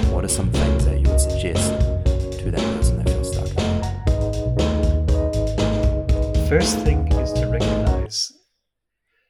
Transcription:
<<
  \new Staff \with { instrumentName = "Reed electric piano" } { \time 4/4 \key fis \major \tempo 4 = 119 << { r1 | r2. <dis'' fis''>8 <fis'' ais''>8~ | <fis'' ais''>8 r2. r8 | r4. fis''8 gis''4 gis''8 ais''8 | } \\ { <cis' fis' ais' cis''>4 <cis' fis' ais' bis' cis''>4 <cis' fis' gis' ais' dis''>4 <cis' fis' a' ais' dis''>4 | <cis' fis' ais' cis''>4 <cis' fis' a' ais' cis''>4 <cis' fis' ais' cis''>4 r4 | <dis' gis' b' dis''>4 <dis' gis' b' dis''>4 <dis' gis' b' cis'' dis''>4 <dis' gis' b' dis''>4 | <dis' gis' ais' b' dis''>4 <dis' gis' b' eis''>4 <dis' gis' b' d'' dis''>4 <dis' gis' b' dis''>8 <cis' fis' ais' cis''>8 | } >> }
  \new Staff \with { instrumentName = "Reed electric piano" } { \clef bass \time 4/4 \key fis \major r1 | r1 | gis,4. r2 r8 | gis,4. r2 r8 | }
  \new Staff \with { instrumentName = "Fingered electric bass" } { \clef bass \time 4/4 \key fis \major fis,,8. ais,,16 cis,8 cis,4 fis,,8 fis,,8 eis,,8 | fis,,8. gis,,16 r8 ais,,8. r16 fis,,16 fis,,16 eis,,8 fis,,8 | gis,,8. b,,16 dis,8 dis,4 gis,,8 gis,,8 fis,,8 | gis,,8 dis,8 r8 dis,8. r16 b,,16 b,,16 gis,,8 fis,,8 | }
  \new DrumStaff \with { instrumentName = "Drums" } \drummode { \time 4/4 <hh bd>8 <hh sn>8 <hh sn>8 <hh bd>8 <hh bd>8 hh8 <hh sn>16 sn16 <hh bd>8 | <hh bd>16 hh16 hh8 <hh sn>8 <hh bd>8 <hh bd>8 hh16 hh16 <hh sn>8 hh8 | <hh bd>16 hh16 hh8 <hh sn>8 <hh bd>8 <hh bd>8 hh16 hh16 <hh sn>16 sn16 <hh bd>8 | <hh bd>16 hh16 <hh bd sn>8 <hh sn>8 <hh bd>8 <hh bd>8 hh8 <hh sn>8 <hh bd>8 | }
>>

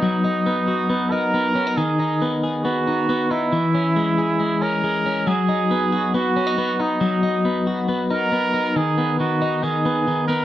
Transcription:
<<
  \new Staff \with { instrumentName = "Trumpet" } { \time 4/4 \key b \major \tempo 4 = 137 dis'2~ dis'8 ais'4. | gis'4. r8 fis'4. e'8~ | e'2~ e'8 ais'4. | gis'2 fis'4. dis'8~ |
dis'2 r8 ais'4. | gis'4 fis'4 gis'4. ais'8 | }
  \new Staff \with { instrumentName = "Clean electric guitar" } { \time 4/4 \key b \major <fis b dis' fis'>8 dis'8 b8 fis'8 b8 dis'8 b8 cis'16 dis'16 | dis8 dis'8 b8 gis'8 b8 dis'8 b8 dis'8 | e8 cis'8 gis8 gis'8 gis8 cis'8 gis8 cis'8 | fis8 dis'8 b8 fis'8 b8 cis'16 dis'16 b8 dis'8 |
fis8 dis'8 b8 fis'8 b8 dis'8 b8 dis'8 | dis8 b8 dis8 dis'8 dis8 b8 dis8 b8 | }
>>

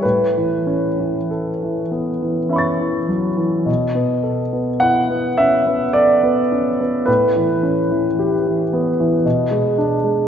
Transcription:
<<
  \new Staff \with { instrumentName = "Grand piano" } { \time 3/4 \key a \major \tempo 4 = 53 << { r2 <e'' b'' cis''' a'''>4 | r2. | r2. | } \\ { b'2~ b'8 r8 | r4 fis''8 e''8 d''4 | b'2~ b'8 r8 | } >> }
  \new Staff \with { instrumentName = "Grand piano" } { \time 3/4 \key a \major a,16 e16 cis'16 e16 a'16 e16 b16 e16 cis'16 e16 fis16 e16 | b,16 b16 a'16 b16 e'16 b16 cis'16 b16 a'16 b16 cis'16 b16 | a,16 e16 cis'16 e16 g'16 e16 b16 e16 b,16 gis16 d'16 gis16 | }
>>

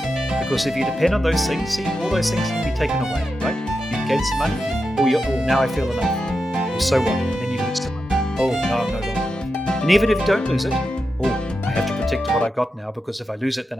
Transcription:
<<
  \new Staff \with { instrumentName = "Fiddle" } { \time 4/4 \key c \major \tempo 4 = 230 e''8 d''8 e''8 d''8 e''4.~ e''16 r16 | r4 a'8 fis'8 g'4. b'8 | c''8 b'8 d''8 f''8 e''8 a'8 c''8 fis''8~ | fis''8 r4. a''8 d''8 fis''8 a''8 |
b''8 a''8 g''8 e''8 f''8 a'8 d''8 g''8 | e''4 d''8 b'8 c''8 b'8 a'8 aes'8 | a'4. b'8 c''8 a'8 g'8 b'8~ | b'2 r2 |
e''8 f''8 d''8 b'8 c''8 g'8 r4 | r1 | r1 | r1 | }
  \new Staff \with { instrumentName = "Resonator guitar played with a steel bar" } { \time 4/4 \key c \major r1 | r1 | r1 | r1 |
r1 | r1 | r1 | r1 |
r1 | r8 g''8 e''8 d''8 e''8 d''8 c''8 a'8 | c''8 a'8 c''4 r2 | r8 g''8 e''8 d''8 e''8 d''8 bes'8 a'8 | }
  \new Staff \with { instrumentName = "Mandolin" } { \time 4/4 \key c \major r4 <c' e' c'' g''>8 r4. <c' e' c'' g''>8 r8 | r4 <c' e' d'' g''>8 r4. <c' e' d'' g''>8 r8 | r4 <c' e' c'' a''>8 r4. <c' e' c'' a''>8 r8 | r4 <a fis' d'' a''>8 r4. <a fis' d'' a''>8 r8 |
r4 <b g' d'' g''>8 r4. <b g' d'' g''>8 r8 | r4 <c' e' c'' g''>8 r4. <c' e' c'' g''>8 r8 | r4 <c' f' c'' a''>8 r4. <c' f' c'' a''>8 r8 | r4 <b g' d'' g''>8 r4. <b g' d'' g''>8 r8 |
r4 <c' e' c'' g''>8 r4. <c' e' c'' g''>8 r8 | r4 <c' e' c'' g''>8 r4. <c' e' c'' g''>8 r8 | r4 <c' e' c'' g''>8 r4. <c' e' c'' g''>8 r8 | r4 <b g' d'' g''>8 r4. <b g' d'' g''>8 r8 | }
  \new Staff \with { instrumentName = "Steel-string acoustic guitar" } { \clef bass \time 4/4 \key c \major << { r4 <e g c' e'>4 r4 <e g c' e'>8 <c' e'>8 | r4 <e g d' e'>4 r4 <e g d' e'>4 | r4 <e a c' e'>4 r2 | r4 <d a d' fis'>4 r4 <d a d' fis'>4 |
r4 <d g b g'>8 <b g'>8 r2 | r4 <e g c' e'>4 r4 <e g c' e'>4 | r4 <f a c' f'>4 r4 <f a c' f'>4 | r4 <d g b g'>4 r4 <d g b g'>4 |
r4 <e g c' e'>4 r4 <e g c' e'>4 | r4 <e g c' e'>4 r4 <e g c' e'>8 <c' e'>8 | r4 <e g c' e'>8 <c' e'>8 r4 <e g c' e'>4 | r4 <d g b g'>4 r4 <d g b g'>8 <b g'>8 | } \\ { c2 g,2 | c2 g,2 | a,2 b,4 c4 | d2 a,2 |
g,2 a,4 b,4 | c2 g,2 | f,2 c2 | g,2 d2 |
c2 g,2 | c2 g,2 | c2 g,2 | g,2 d2 | } >> }
  \new Staff \with { instrumentName = "Upright bass" } { \clef bass \time 4/4 \key c \major c,2 g,,2 | c,2 g,,2 | a,,2 b,,4 c,4 | d,2 a,,2 |
g,,2 d,2 | c,2 d,4 e,4 | f,2 e,4 f,4 | g,2 e,4 d,4 |
c,2 g,,2 | c,2 g,,2 | c,2 b,,4 a,,4 | g,,2 d,2 | }
>>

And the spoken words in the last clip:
Because if you depend on those things, see, all those things can be taken away, right? You gain some money, oh, oh, now I feel enough. Well, so mm. what? Then you lose some money. Oh, no, I'm no longer enough. And even if you don't lose it, oh, I have to protect what I got now because if I lose it, then